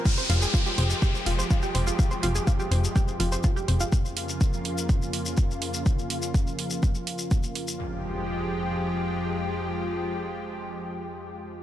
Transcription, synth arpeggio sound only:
X:1
M:4/4
L:1/16
Q:1/4=124
K:Fm
V:1 name="Synth arpeggio sound"
F c F A F G c z G z F c F G c F | F c F A F G c z G z F c F G c F | z16 | z16 |
z16 | z16 |]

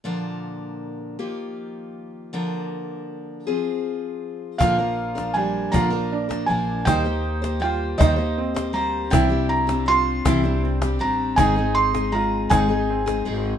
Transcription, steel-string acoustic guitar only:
X:1
M:6/8
L:1/16
Q:3/8=53
K:Bbmix
V:1 name="Steel-string acoustic guitar"
[B,,D,F,B,DB]6 [E,F,B,FG]6 | [D,F,B,DB]6 [F,CFA]6 | [B,,D,F,B,DB] [F,B,DB]2 [F,B,DB] [F,B,DB]2 [B,,D,F,B,DB] [F,B,DB]2 [F,B,DB] [F,B,DB]2 | [E,G,B,Gc] [B,Gc]2 [B,Gc] [G,B,Gc]2 [E,G,B,Gc] [B,Gc]2 [B,Gc] [G,B,Gc]2 |
[C,=E,G,CDG] [G,CDG]2 [G,CDG] [G,CDG]2 [C,E,G,CDG] [G,CDG]2 [G,CDG] [G,CDG]2 | [A,,E,A,CEA] [A,CEA]2 [A,CEA] [A,CEA]2 [A,,E,A,CEA] [A,CEA]2 [A,CEA] [A,CEA]2 |]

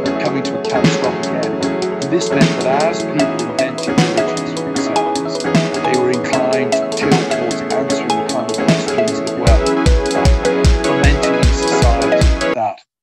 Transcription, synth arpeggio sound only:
X:1
M:4/4
L:1/16
Q:1/4=153
K:E
V:1 name="Synth arpeggio sound"
C e F A C c A C A c F A C C A C | C e F A C c A C A c F F A F E c | C e G B C e B C B c G B C C B C | C e G B C e B C B c G B C C B C |
C e G A C e A C A c G A C C A C | C e G A C e A C A c G A C C A C | z16 | z16 |]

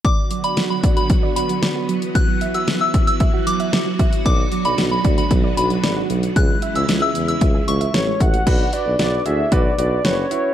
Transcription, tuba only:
X:1
M:4/4
L:1/16
Q:1/4=114
K:Bdor
V:1 name="Tuba" clef=bass
z16 | z16 | B,,,2 z B,,, B,,,2 D,,2 B,,,2 B,,,2 G,,,2 B,,,2 | C,,2 z C,, C,,2 E,,2 C,,2 C,,2 A,,,2 A,,,2 |
B,,,2 z B,,, B,,,2 D,,2 B,,,2 B,,,2 F,,,2 z2 |]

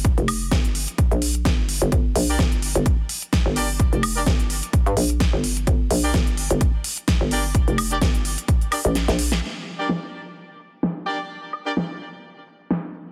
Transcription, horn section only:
X:1
M:4/4
L:1/16
Q:"Swing 16ths" 1/4=128
K:Gm
V:1 name="Horn section"
z16 | z3 [DGBd] z8 z2 [DGBd] z | z3 [DGBd] z12 | z3 [DGBd] z8 z2 [DGBd] z |
z3 [DGBd] z6 [DGBd] z4 z | z3 [DGBd] z8 z2 [DGBd] z | z3 [DGBd] z12 |]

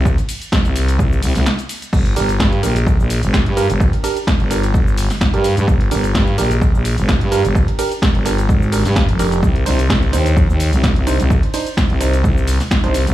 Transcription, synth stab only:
X:1
M:4/4
L:1/16
Q:"Swing 16ths" 1/4=128
K:Gphr
V:1 name="Synth stab"
z16 | z2 [DGB] z3 [DGB] z6 z [DGB] z | z2 [DGB] z3 [DGB] z6 [DGB] z2 | z2 [DGB] z3 [DGB] z6 z [DGB] z |
z2 [DGB] z3 [DGB] z3 [DGB] z3 [DGB]2 | z2 [DEc] z3 [DEc] z6 z [DEc] z | z2 [DEc] z3 [DEc] z6 [DEc] z2 |]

